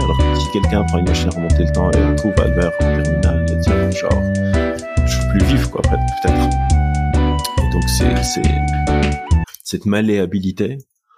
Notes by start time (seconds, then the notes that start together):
Already playing: C2 B5
0.01 closed hi-hat
0.19 B3 D4 F#4 B4 D5, kick, closed hi-hat
0.45 B4 D5, muted clean electric guitar stroke, closed hi-hat
0.63 E2 F#5, kick, cross-stick, closed hi-hat
0.88 closed hi-hat
1.06 B3 D4 F#4 B4 D5, kick, closed hi-hat
1.31 E5, closed hi-hat
1.50 D2 D5, kick, closed hi-hat
1.75 closed hi-hat
1.93 D2 A3 D4 F#4 A4 D5, kick, closed hi-hat
2.18 closed hi-hat
2.37 C2, kick, cross-stick, closed hi-hat
2.62 closed hi-hat
2.79 D2 A3 D4 F#4 A4 D5, kick, closed hi-hat
3.05 closed hi-hat
3.23 E2, kick, closed hi-hat
3.48 closed hi-hat
3.66 F#2 B3 E4 G4 B4 D5 E5, kick, closed hi-hat
3.92 D5, closed hi-hat
4.10 G2, kick, cross-stick, closed hi-hat
4.35 B4 E5, closed hi-hat
4.53 B3 E4 G4 B4 E5, kick, closed hi-hat
4.79 E5, closed hi-hat
4.97 B1, kick, closed hi-hat
5.21 closed hi-hat
5.40 B1 B3 D4 F#4 B4 D5, kick, closed hi-hat
5.65 closed hi-hat
5.84 B1 G5, kick, cross-stick, closed hi-hat
6.08 closed hi-hat
6.27 C2 B3 D4 F#4 B4 D5, kick, cross-stick, closed hi-hat
6.52 closed hi-hat
6.70 D2 F#5, kick, closed hi-hat
6.95 closed hi-hat
7.13 D2 B3 D4 F#4 B4 D5 B5, kick, closed hi-hat
7.39 B4 D5, closed hi-hat
7.57 B1 A5, kick, cross-stick, closed hi-hat
7.82 closed hi-hat
8.00 B3 D4 F#4 B4 D5 F#5, kick, closed hi-hat
8.25 closed hi-hat
8.44 D2, kick, snare, closed hi-hat
8.68 closed hi-hat
8.87 D2 A3 D4 F#4 A4 D5, closed hi-hat
9.03 snare
9.12 closed hi-hat
9.26 B5
9.31 E2 A5, kick, closed hi-hat